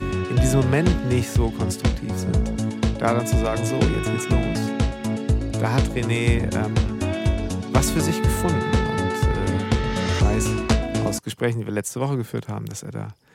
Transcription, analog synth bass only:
0.13 F#2
0.37 F#1
0.62 F#2
0.86 F#1
1.11 F#2
1.36 F#1
1.60 F#2
1.85 F#1
2.09 F#2
2.34 A1
2.58 A2
2.83 A1
3.08 A2
3.32 A1
3.57 A2
3.81 A1
4.06 A2
4.31 A1
4.55 A2
4.80 A1
5.04 A2
5.29 A1
5.54 A2
5.78 A1
6.03 A2
6.27 F#1
6.52 F#2
6.76 F#1
7.01 F#2
7.26 F#1
7.50 F#2
7.75 F#1
7.99 F#2
8.24 F#1
8.49 F#2
8.73 F#1
8.98 F#2
9.22 F#1
9.47 F#2
9.72 F#1
9.96 F#2
10.21 A1
10.45 A2
10.70 A1
10.95 A2

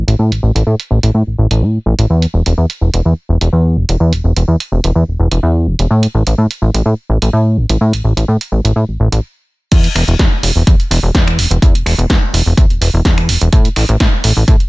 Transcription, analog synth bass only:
0.08 A1
0.19 A2
0.32 A1
0.43 A1
0.55 A1
0.67 A2
0.91 A1
1.03 A1
1.14 A2
1.27 A1
1.38 A1
1.51 A1
1.62 A2
1.86 A1
1.99 A1
2.10 E2
2.34 E1
2.46 E1
2.58 E2
2.81 E1
2.94 E1
3.05 E2
3.29 E1
3.41 E1
3.53 E2
3.77 E1
3.89 E1
4.00 E2
4.13 E1
4.24 E1
4.37 E1
4.48 E2
4.72 E1
4.84 E1
4.95 E2
5.08 E1
5.19 E1
5.32 E1
5.43 E2
5.67 E1
5.79 E1
5.91 A2
6.14 A1
6.27 A1
6.38 A2
6.62 A1
6.74 A1
6.86 A2
7.09 A1
7.22 A1
7.33 A2
7.57 A1
7.70 A1
7.81 A2
7.93 A1
8.04 A1
8.17 A1
8.28 A2
8.52 A1
8.65 A1
8.76 A2
8.88 A1
9.00 A1
9.12 A1
9.72 E2
9.95 E1
10.08 E1
10.19 E2
10.43 E1
10.56 E1
10.67 E2
10.91 E1
11.03 E1
11.15 E2
11.38 E1
11.51 E1
11.62 E2
11.75 E1
11.86 E1
11.98 E1
12.10 E2
12.33 E1
12.46 E1
12.58 E2
12.70 E1
12.81 E1
12.94 E1
13.05 E2
13.29 E1
13.41 E1
13.53 A2
13.76 A1
13.89 A1
14.00 A2
14.24 A1
14.37 A1
14.48 A2

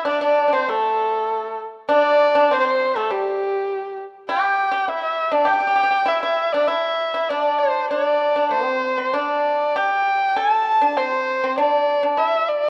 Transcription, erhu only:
0.07 D5
0.24 D5
0.54 C5
0.70 A4
1.91 D5
2.53 C5
2.60 C5
2.67 C5
2.97 A4
3.11 G4
4.30 G5
4.89 E5
5.04 E5
5.34 D5
5.47 G5
6.08 E5
6.23 E5
6.53 D5
6.68 E5
7.29 D5
7.59 C5
7.90 D5
8.52 C5
9.15 D5
9.76 G5
10.37 A5
10.97 C5
11.58 D5
12.18 E5
12.48 D5

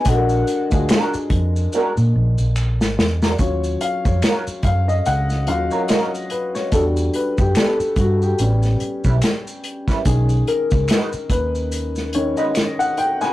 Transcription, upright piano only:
0.04 G#3 D4 F#4 G#4
0.09 A4
0.15 A#4
0.69 G#3 D4 F4 F#4
0.74 G#4
3.39 F#3 C#4 F4 C#5
3.81 F5
4.05 C#5
4.65 F5
4.88 D#5
5.06 F#5
5.47 F#3 C#4 F4 F5
5.71 C#5
5.89 D#5
6.31 B4
6.55 C#5
6.72 G3 D4 F#4 A4
7.15 B4
7.39 G4
7.57 A4
8.00 F#4
8.23 G4
8.39 G3 B3 C#4
10.06 D#3 G#3 C#4 G#4
10.48 A#4
11.31 B4
12.14 D#3 G#3 C#4 C#5
12.37 D#5
12.79 F#5
12.98 G5
13.21 G#5

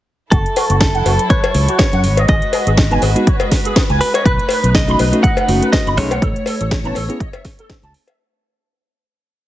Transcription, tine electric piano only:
2.91 G#3 B3 D#4 B4
3.15 G#3 B3 D#4 F#4
4.87 A3 C#4 D#4 F#4
5.12 A3 C#4 D#4 F#4
5.48 A3 C#4 D#4 F#4
5.97 A3 C#4 D#4 G#4
6.84 B3 C#4 E4 B4
7.09 B3 C#4 E4 G#4

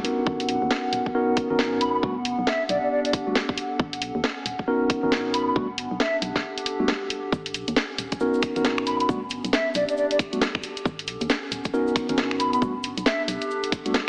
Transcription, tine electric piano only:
0.04 B3 C#4 D#4 F#4 A#4
1.15 B3 C#4 D#4 F#4 A#4
1.50 B3 C#4 D#4 F#4 A#4
2.03 G3 A3 B3 D4 F#4
3.27 G3 A3 B3 D4 F#4
4.68 B3 C#4 D#4 F#4 A#4
5.03 B3 C#4 D#4 F#4 A#4
5.56 G3 A3 B3 D4 F#4
6.80 G3 A3 B3 D4 F#4
8.21 B3 C#4 D#4 F#4 A#4
8.56 B3 C#4 D#4 F#4 A#4
9.09 G3 A3 B3 D4 F#4
10.33 G3 A3 B3 D4 F#4
11.74 B3 C#4 D#4 F#4 A#4
12.09 B3 C#4 D#4 F#4 A#4
12.62 G3 A3 B3 D4 F#4
13.86 G3 A3 B3 D4 F#4

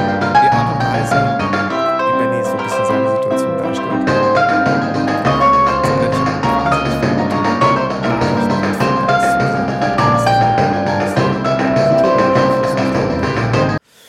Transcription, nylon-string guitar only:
Already playing: G2 G3 A#3 F4
0.20 G3 A#3 F4
0.51 A#2 G#3 C#4 F4
0.66 G#3 C#4 F4
0.93 G#3 C#4 F4
1.10 F3 G#3 C#4 F4
1.69 C3 G3 C4 E4
2.12 G3 C4 E4
2.29 G2
2.45 G3 C4 E4
2.88 C3 G3 C4 E4
3.30 G3 C4 E4
3.47 G2
3.63 G3 C4 E4
3.90 G3 C4 D#4
4.07 G#2
4.49 G3 C4 D#4
4.66 D#3 G3 C4 D#4
4.94 G3 C4 D#4
5.25 C#3 G#3 C4 F4
5.40 G#3 C4 F4
5.84 G#2 G#3 C4 F4
6.12 G#3 C4 F4
6.43 C#3 G#3 A#3 F4
6.85 G#3 A#3 F4
7.02 C#3
7.18 G#3 A#3 F4
7.45 G3 A#3 E4
7.62 C3
8.04 G3 A#3 E4
8.21 G2
8.36 G3 A#3 E4
8.79 F3 G#3 C4 F4
9.21 G#3 C4 F4
9.39 F3
9.54 G#3 C4 F4
9.81 G#3 D4 F4
9.98 A#2
10.40 G#3 D4 F4
10.57 F3
10.73 D4 F4
11.16 C3 G3 C4 E4
11.59 G3 C4 E4
11.76 G2
11.91 G3 C4 E4
12.18 G3 C4 E4
12.34 C3 G3 C4 E4
12.77 G3 C4 E4
12.94 G2
13.10 G3 C4 E4
13.53 G#2 G3 C4 D#4

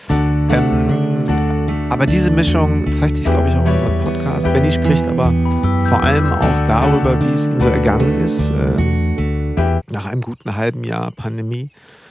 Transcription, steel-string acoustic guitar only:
0.10 D3
0.50 A3
0.89 D4
1.29 F#4
1.68 A3
2.08 D4
2.47 F#4
2.86 A3
3.26 E2
3.66 G3
4.06 B3
4.45 G4
4.84 E3
5.23 B3
5.63 G4
6.03 G3
6.42 D3
6.81 A3
7.21 D4
7.60 F#4
8.00 A3
8.39 D4
8.78 F#4
9.18 A3
9.57 E2

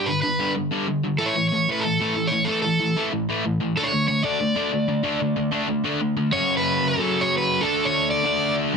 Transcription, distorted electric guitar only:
0.07 G2 D3
0.23 G2 D3
0.39 G2 D3 G3
0.55 G2 D3
0.71 G2 D3 G3
0.87 G2 D3
1.03 G2 D3
1.19 A2 E3 A3
1.35 A2 E3
1.52 A2 E3
1.68 A2 E3 A3
1.84 A2 E3
2.00 A2 E3 A3
2.16 A2 E3
2.32 A2 E3
2.48 A2 E3 A3
2.64 A2 E3
2.80 A2 E3
2.97 A2 E3 A3
3.12 A2 E3
3.29 A2 E3 A3
3.44 A2 E3
3.60 A2 E3
3.76 D3 A3 D4
3.92 D3 A3
4.08 D3 A3
4.24 D3 A3 D4
4.40 D3 A3
4.56 D3 A3 D4
4.72 D3 A3
4.88 D3 A3
5.03 D3 A3 D4
5.20 D3 A3
5.36 D3 A3
5.52 D3 A3 D4
5.68 D3 A3
5.84 D3 A3 D4
6.01 D3 A3
6.17 D3 A3
6.32 F#2 C#3 F#3
6.96 F#2 C#3 F#3
7.61 D3 A3 D4
8.24 D3 A3 D4
8.73 G2

